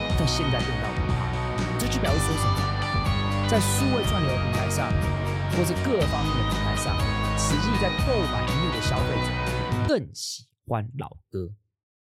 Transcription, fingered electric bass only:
0.10 B1
0.97 B1
1.09 B1
1.56 A#1
1.83 G#1
2.08 G1
2.94 G1
3.06 G1
4.05 F#1
4.91 F#1
5.02 F#1
5.76 F#2
6.01 G#1
6.87 G#1
6.99 G#1
7.98 B1
8.85 B1
8.97 B1
9.72 B2

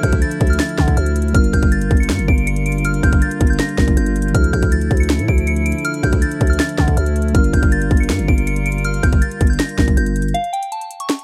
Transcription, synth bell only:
0.03 G6
0.22 A6
0.50 F6
0.60 A6
0.97 F6
1.34 F6
1.53 G6
1.72 A6
2.00 C#7
2.28 D7
2.47 C#7
2.66 D7
2.85 F6
3.03 G6
3.22 A6
3.50 G6
3.59 A#6
3.97 G6
4.34 F6
4.53 G6
4.72 A6
5.00 C#7
5.29 D7
5.47 C#7
5.66 D7
5.85 F6
6.03 G6
6.22 A6
6.50 F6
6.60 A6
6.97 F6
7.35 F6
7.54 G6
7.72 A6
8.00 C#7
8.28 D7
8.47 C#7
8.66 D7
8.85 F6
9.03 G6
9.22 A6
9.50 G6
9.59 A#6
9.97 G6
10.34 F5
10.53 G5
10.72 A5
11.00 C#6

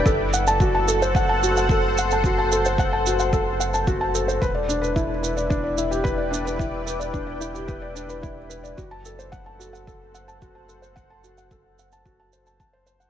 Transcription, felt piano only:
0.06 A4
0.33 F#5
0.47 A5
0.61 F#4
0.75 A5
0.88 A4
1.02 C5
1.16 F#5
1.29 A5
1.43 F#4
1.57 F#5
1.71 A4
1.98 F#5
2.12 A5
2.25 F#4
2.38 A5
2.52 A4
2.66 C5
2.79 F#5
2.93 A5
3.07 F#4
3.19 F#5
3.33 A4
3.60 F#5
3.74 A5
3.88 F#4
4.01 A5
4.15 A4
4.28 C5
4.42 B4
4.55 D5
4.68 D4
4.81 B4
4.96 E4
5.23 B4
5.37 D5
5.50 D4
5.64 D5
5.77 E4
5.91 G4
6.04 B4
6.18 D5
6.31 D4
6.45 B4
6.58 E4
6.86 B4
7.00 D5
7.13 D4
7.27 D5
7.40 E4
7.54 G4
7.68 B4
7.82 D5
7.95 D4
8.09 B4
8.22 E4
8.50 B4
8.63 D5
8.77 F#4
8.91 A5
9.06 A4
9.19 C5
9.32 F#5
9.46 A5
9.59 F#4
9.73 F#5
9.87 A4
10.14 F#5
10.28 A5
10.42 F#4
10.55 A5
10.69 A4
10.82 C5
10.96 F#5
11.10 A5
11.24 F#4
11.38 F#5
11.52 A4
11.79 F#5
11.93 A5
12.06 F#4
12.20 A5
12.33 C5
12.47 A5
12.60 A5
12.73 C5
12.86 C5
13.00 F#5

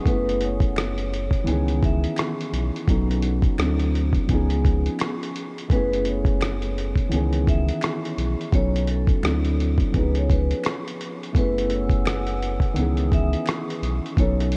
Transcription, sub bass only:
0.06 F#1
1.47 C#2
2.53 B1
2.88 B1
3.59 D2
4.29 C#2
5.70 F#1
7.12 C#2
8.17 B1
8.53 B1
9.23 D2
9.94 C#2
11.35 F#1
12.76 C#2
13.82 B1
14.17 B1

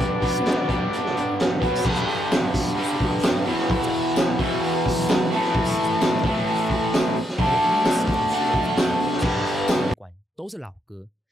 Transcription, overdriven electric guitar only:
Already playing: G2 D3 G3
0.21 B2 F#3 B3
0.68 G2 D3 G3
1.60 B2 F#3 B3
1.82 G2 D3 G3
2.76 G2 D3 G3
3.45 E2 B2 E3
4.39 E2 B2 E3
5.31 A2 E3 A3
6.24 A2 E3 A3
7.38 D3 A3 D4
8.30 D3 A3 D4
9.21 G2 D3 G3

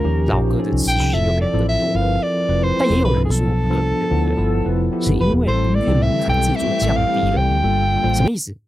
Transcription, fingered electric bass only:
0.05 D#2
0.32 A#1
0.72 C2
0.86 A#1
0.99 C2
1.13 F1
1.54 A1
1.95 G1
2.49 F1
2.90 E1
3.03 B1
3.16 C2
3.30 B1
3.70 C2
4.11 D2
4.38 G1
4.66 F1
5.06 G1
5.20 F1
5.33 E1
5.47 A1
5.87 C2
6.28 B1
6.82 A1
7.23 G1
7.36 C2
7.50 D2
7.63 G1
8.04 A1

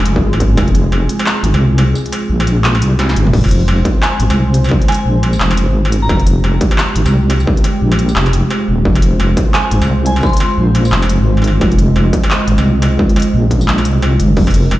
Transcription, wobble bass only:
Already playing: F1
0.16 G#1
0.57 F1
1.43 G#1
1.54 C2
2.30 A#1
2.82 C2
3.16 G1
3.34 F1
4.20 G#1
4.30 C2
5.06 A#1
5.40 F1
5.68 G#1
6.09 F1
6.95 G#1
7.05 C2
7.82 A#1
8.17 F1
8.68 D#1
8.85 F1
9.71 G#1
9.81 C2
10.58 A#1
10.92 F1
11.20 G#1
11.61 F1
12.48 G#1
12.58 C2
13.34 A#1
13.85 C2
14.20 G1
14.37 F1

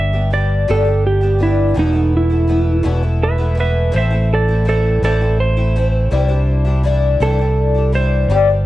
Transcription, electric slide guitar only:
0.00 E5
0.34 D5
0.71 A4
1.07 G4
1.43 E4
1.79 D#4
2.17 E4
3.23 B4 E5
3.60 B4 E5
3.96 C5 E5
4.34 A4 D5
4.69 A4 D5
5.05 A4 D5
5.40 C5
7.23 A4
7.95 C5

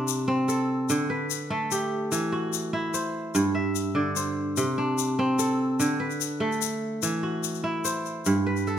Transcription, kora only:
Already playing: C3 D4 C5 D5
0.28 C4
0.48 A4
0.90 D3
1.10 B4
1.50 A3 A4
1.72 G4
2.12 E3
2.32 F#4
2.73 E4
2.94 C5
3.35 G2
3.55 E5
3.95 D3 D5
4.16 C5
4.57 C3
4.78 D4
5.19 C4
5.39 A4
5.80 D3
6.00 B4
6.40 A3 A4
7.03 E3
7.23 F#4
7.64 E4
7.84 C5
8.26 G2
8.46 B4
8.67 A4

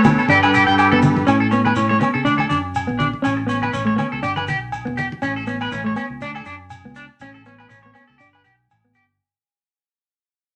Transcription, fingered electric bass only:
0.05 D2
0.29 G1
0.44 G2
0.68 G2
1.28 A2
1.76 A2
2.15 C#3
2.26 D2
2.51 F#2
2.89 A#1
3.25 A1
3.73 A1
4.13 C#2
4.23 G1
4.48 B1
4.87 E1
5.22 A1
5.71 A1
6.10 C#2
6.21 D2
6.45 F#2
6.84 C#2
7.21 A1
7.70 A1
8.09 C#2
8.20 G1
8.46 B1
8.71 A1

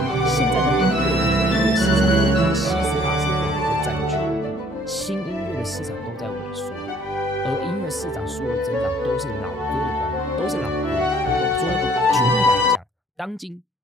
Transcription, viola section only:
Already playing: B3
0.10 D4 G4
0.25 B3 B4
0.38 D4 G4
0.52 B3 B4
0.66 D4 G4
0.81 B3 B4
0.95 C4 E4
1.09 A3 C4
1.24 C4 E4
1.38 A3 C4
1.51 C4 E4
1.65 A3 C4
1.80 G3 E4
1.95 A#3 C#4
2.09 G3 E4
2.24 A#3 C#4
2.39 G3 E4
2.54 A#3 C#4
2.69 F#3 F#4
2.83 A3 A4
2.98 F#3 F#4
3.12 A3 A4
3.27 F#3 F#4
3.42 A3 A4
3.56 F#3 F#4
3.70 A3 A4
3.85 F#3 F#4
4.01 A3 A4
4.15 F#3 E4 F#4
4.29 A3 A4
4.44 D4
4.57 B3
4.71 C4
5.01 D4
5.29 E4
5.58 D4
5.72 B3
5.86 C4
6.01 A3
6.15 B3
6.72 D4
6.87 F#4
7.02 G4
7.59 C4
7.87 B3
8.01 G3
8.15 A3
8.44 B3
8.72 C#4
9.00 B3
9.28 A3
9.42 B3
9.56 A3
10.14 C4
10.42 D4
10.84 E4
10.98 F#4
11.12 G4
11.26 F#4
11.96 A4
12.10 B4

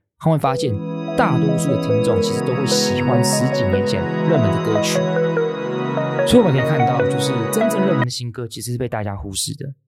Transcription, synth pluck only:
0.47 B4
1.08 E5
1.49 D#5
1.69 C#5
1.90 B4
2.09 A#4
2.71 B4
3.12 C#5
3.33 D#5
3.53 C#5
3.73 B4
4.34 E5
4.75 D#5
4.95 C#5
5.16 B4
5.37 A#4
5.97 D#5
6.19 C#5
6.58 D#5
6.80 F#5
7.00 B4
7.61 E5

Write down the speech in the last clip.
他会发现大多数的听众其实都会喜欢十几年前热门的歌曲。所以我们可以看到，就是真正热门的新歌其实是被大家忽视的。